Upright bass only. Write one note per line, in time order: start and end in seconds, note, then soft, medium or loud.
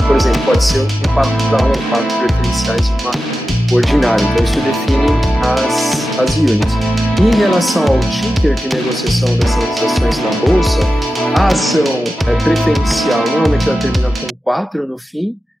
0.70 0.99 G#1 loud
1.05 1.51 A1 loud
1.60 1.72 C2 medium
2.29 2.44 A1 medium
2.44 2.73 B1 loud
3.49 3.78 A#1 medium
3.84 4.30 B1 loud
4.39 4.51 G1 medium
5.08 5.21 A1 medium
5.24 5.53 B1 medium
6.28 6.57 G#1 medium
6.63 7.09 A1 loud
7.18 7.30 C2 medium
7.87 8.02 A1 medium
8.02 8.31 B1 medium
9.07 9.36 A#1 medium
12.21 12.67 A1 loud
12.77 12.89 C2 medium
13.46 13.61 A1 medium
13.61 13.90 B1 medium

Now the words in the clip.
Por exemplo, pode ser um 4 para 1, quatro preferenciais e uma ordinária. Então, isso define as, as units. E em relação ao ticker de negociação dessas ações na bolsa, a ação é, preferencial, normalmente ela termina com 4 no fim,